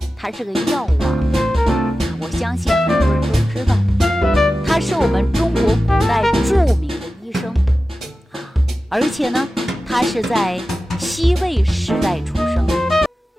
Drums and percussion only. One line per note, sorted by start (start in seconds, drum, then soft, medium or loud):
0.33 snare soft
0.55 snare loud
0.67 snare medium
0.67 hi-hat pedal medium
0.88 kick medium
1.00 brush sweep medium
1.00 snare soft
1.22 kick medium
1.33 kick soft
1.33 snare medium
1.33 hi-hat pedal medium
1.54 kick medium
1.54 snare soft
1.66 brush sweep medium
1.66 snare medium
2.00 kick soft
2.00 snare medium
2.00 hi-hat pedal medium
2.21 snare soft
2.33 brush sweep medium
2.33 kick soft
2.33 snare soft
2.67 kick soft
2.67 snare medium
2.67 hi-hat pedal medium
2.89 snare soft
3.00 brush sweep medium
3.00 kick soft
3.00 snare soft
3.22 snare medium
3.33 kick soft
3.33 snare medium
3.33 hi-hat pedal medium
3.55 snare soft
3.67 brush sweep medium
3.67 kick soft
3.67 snare soft
3.88 kick medium
4.00 kick soft
4.00 snare medium
4.00 hi-hat pedal medium
4.22 kick medium
4.34 brush sweep soft
4.34 kick soft
4.34 snare soft
4.67 kick soft
4.67 snare medium
4.67 hi-hat pedal medium
4.89 snare medium
5.00 brush sweep soft
5.00 kick soft
5.00 snare soft
5.34 kick soft
5.34 snare medium
5.34 hi-hat pedal medium
5.55 snare medium
5.67 brush sweep medium
5.67 kick soft
5.67 snare medium
5.88 kick medium
6.00 snare medium
6.00 hi-hat pedal medium
6.33 snare loud
6.55 kick medium
6.67 kick medium
6.67 hi-hat pedal medium
6.89 snare medium
7.00 snare soft
7.34 hi-hat pedal medium
7.34 high tom loud
7.56 kick medium
7.67 kick medium
7.89 snare soft
8.01 hi-hat pedal medium
8.01 mid tom soft
8.34 snare medium
8.56 kick medium
8.68 hi-hat pedal medium
9.01 snare loud
9.23 snare medium
9.35 snare medium
9.35 hi-hat pedal medium
9.57 snare medium
9.68 high tom loud
9.90 snare soft
10.02 snare loud
10.02 hi-hat pedal medium
10.23 high tom loud
10.35 snare loud
10.57 snare soft
10.69 floor tom loud
10.69 hi-hat pedal medium
10.90 floor tom loud
11.02 snare medium
11.23 kick medium
11.35 snare soft
11.35 hi-hat pedal medium
11.57 kick medium
11.68 brush sweep medium
11.68 kick soft
11.68 snare soft
12.01 kick soft
12.01 snare medium
12.01 hi-hat pedal medium
12.35 brush sweep medium
12.35 kick soft
12.35 snare soft
12.56 kick medium
12.68 kick soft
12.68 snare medium
12.68 hi-hat pedal medium
12.89 snare soft
13.01 brush sweep medium
13.01 kick soft
13.01 snare soft